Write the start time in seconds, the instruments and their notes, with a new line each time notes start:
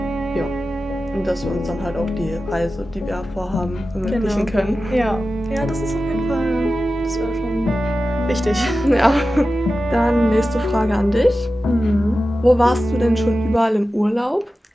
Already playing: sub bass E1, felt piano E2 G#3, cello C#4
0.36 felt piano G#4
0.90 felt piano C#4
1.42 felt piano E2
1.97 felt piano G#3
2.48 felt piano G#4
3.01 felt piano C#4
3.53 sub bass F#1, felt piano F#2
4.04 felt piano A3
4.55 cello A3, felt piano G#4
5.08 felt piano A4
5.61 felt piano C#3, cello E4
6.13 felt piano A3
6.65 felt piano G#4
7.16 felt piano A4
7.66 felt piano B1, sub bass B1, cello D4
8.18 felt piano B3
8.43 cello F#4
8.66 cello E4, felt piano F#4
8.94 cello D4
9.16 cello C#4, felt piano B4
9.44 cello E4
9.66 felt piano F#2, cello D4
10.16 felt piano B3
10.64 felt piano F#4
11.14 felt piano B4
11.64 felt piano D2, sub bass D2
12.15 felt piano A3
12.64 cello A3, felt piano F#4
13.16 felt piano A4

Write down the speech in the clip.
Ja. Und dass wir uns dann halt auch die Reise, die wir vorhaben, ermöglichen Genau. können. ja. Ja, das ist auf jeden Fall, das wäre schon wichtig. Ja. Dann nächste Frage an dich. Hm. Wo warst du denn schon überall im Urlaub?